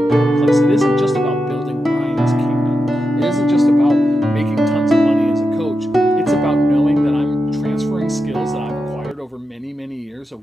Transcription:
0.00 0.10 G3 soft
0.00 0.11 D4 soft
0.00 0.12 A#4 medium
0.10 2.13 B2 medium
0.10 4.23 D3 soft
0.10 1.49 D4 soft
0.10 0.46 A4 medium
0.48 1.50 B4 loud
0.81 1.15 G4 medium
1.15 1.84 F#4 medium
1.50 2.14 D4 soft
1.85 3.55 E4 medium
2.17 4.18 B2 medium
2.17 2.86 D4 soft
2.88 3.21 D4 medium
3.22 3.89 D4 medium
3.55 4.19 B3 soft
3.90 4.57 E4 medium
4.22 6.27 A2 medium
4.57 4.91 D4 medium
4.91 5.93 E4 loud
5.94 6.26 F#4 medium
6.26 8.33 D2 medium
6.26 8.01 D4 medium
6.96 7.64 A3 medium
7.65 8.30 A3 soft
8.01 8.31 E4 soft
8.34 9.11 D2 medium
8.34 9.11 F#4 medium
8.69 9.11 C#4 medium
9.04 9.11 A3 medium

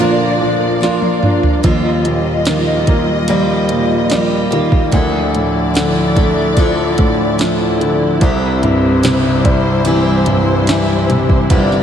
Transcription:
0.00 0.81 A#2 medium
0.00 1.60 A#2 medium
0.00 0.82 D3 medium
0.00 0.37 F3 soft
0.00 0.80 F3 medium
0.00 0.82 A#3 medium
0.00 1.61 A#3 medium
0.00 0.78 D4 soft
0.00 0.82 D4 medium
0.00 0.81 F4 medium
0.00 4.89 F4 medium
0.00 1.19 A#4 soft
0.00 0.83 A#4 medium
0.00 1.61 D5 medium
0.41 1.61 F3 soft
0.81 1.63 F3 medium
0.81 1.64 A#3 medium
0.81 1.64 D4 medium
0.81 1.62 F4 soft
0.81 1.65 A#4 medium
0.81 snare soft
1.02 high tom medium
1.23 1.63 D4 soft
1.23 mid tom medium
1.43 floor tom medium
1.63 4.89 D#2 medium
1.63 2.46 D#3 medium
1.63 2.45 F3 medium
1.63 4.90 G3 medium
1.63 2.46 A#3 medium
1.63 2.47 F4 medium
1.63 2.47 G4 medium
1.63 4.90 D#5 medium
1.63 kick loud
1.63 closed hi-hat medium
2.05 3.66 A#2 soft
2.05 closed hi-hat medium
2.45 4.07 D#3 medium
2.45 3.28 F3 medium
2.45 3.28 A#3 medium
2.45 3.29 F4 medium
2.45 3.29 G4 medium
2.45 snare loud
2.45 closed hi-hat medium
2.87 4.48 A#3 medium
2.87 kick medium
2.87 closed hi-hat medium
3.28 4.10 D#3 medium
3.28 4.10 F3 medium
3.28 4.10 G3 medium
3.28 4.10 A#3 medium
3.28 4.12 F4 medium
3.28 4.12 G4 medium
3.28 closed hi-hat medium
3.69 4.90 A#2 soft
3.69 closed hi-hat medium
4.10 4.51 F3 medium
4.10 4.91 G3 medium
4.10 4.52 A#3 medium
4.10 4.51 F4 medium
4.10 4.49 G4 medium
4.10 snare medium
4.10 closed hi-hat medium
4.51 4.92 D#3 soft
4.51 4.92 A#3 soft
4.51 4.93 F4 soft
4.51 4.92 G4 soft
4.51 closed hi-hat medium
4.72 kick medium
4.92 8.18 D2 medium
4.92 5.74 D3 medium
4.92 5.73 F3 medium
4.92 8.19 F3 medium
4.92 5.74 D4 medium
4.92 11.82 E4 medium
4.92 5.75 E4 medium
4.92 5.76 A4 medium
4.92 8.19 D5 medium
4.92 kick medium
4.92 closed hi-hat medium
5.35 6.95 A2 soft
5.35 closed hi-hat medium
5.74 7.36 D3 soft
5.74 6.16 F3 medium
5.74 6.16 D4 medium
5.74 6.16 E4 medium
5.74 6.14 A4 medium
5.74 snare loud
5.74 closed hi-hat medium
6.15 7.77 A3 medium
6.15 6.57 D4 soft
6.15 6.57 E4 soft
6.15 6.57 A4 soft
6.15 kick medium
6.15 closed hi-hat medium
6.57 7.39 D3 medium
6.57 7.37 F3 medium
6.57 7.38 F3 medium
6.57 7.38 D4 medium
6.57 7.40 E4 medium
6.57 7.40 A4 medium
6.57 kick medium
6.57 closed hi-hat medium
6.98 8.18 A2 soft
6.98 kick medium
6.98 closed hi-hat medium
7.38 8.21 F3 medium
7.38 8.19 F3 medium
7.38 8.22 D4 medium
7.38 8.22 E4 medium
7.38 8.23 A4 medium
7.38 snare medium
7.38 closed hi-hat medium
7.81 8.20 D3 soft
7.81 closed hi-hat medium
8.21 11.46 C2 medium
8.21 9.04 C3 medium
8.21 11.82 G3 medium
8.21 9.02 G3 medium
8.21 9.04 C4 medium
8.21 9.05 E4 medium
8.21 9.05 G4 medium
8.21 11.47 C5 medium
8.21 kick medium
8.21 closed hi-hat medium
8.63 10.23 G2 soft
8.63 closed hi-hat medium
9.03 10.64 C3 medium
9.03 9.86 G3 medium
9.03 9.87 C4 medium
9.03 9.87 E4 medium
9.03 9.88 G4 medium
9.03 snare loud
9.03 closed hi-hat medium
9.45 11.05 G3 medium
9.45 kick medium
9.45 closed hi-hat medium
9.85 10.68 C3 medium
9.85 10.67 E3 medium
9.85 10.67 G3 medium
9.85 10.68 C4 medium
9.85 10.69 E4 medium
9.85 10.70 G4 medium
9.85 closed hi-hat medium
10.26 11.82 G2 soft
10.26 closed hi-hat medium
10.67 11.82 E3 medium
10.67 11.50 G3 medium
10.67 11.51 C4 medium
10.67 11.51 E4 medium
10.67 11.52 G4 medium
10.67 snare loud
10.67 closed hi-hat medium
11.10 11.82 C3 medium
11.10 closed hi-hat medium
11.29 kick medium
11.50 11.82 G1 medium
11.50 11.82 C3 medium
11.50 11.82 G3 medium
11.50 11.82 C4 medium
11.50 11.82 E4 medium
11.50 11.82 G4 medium
11.50 11.82 D5 medium
11.50 kick medium
11.50 closed hi-hat medium
11.72 snare soft

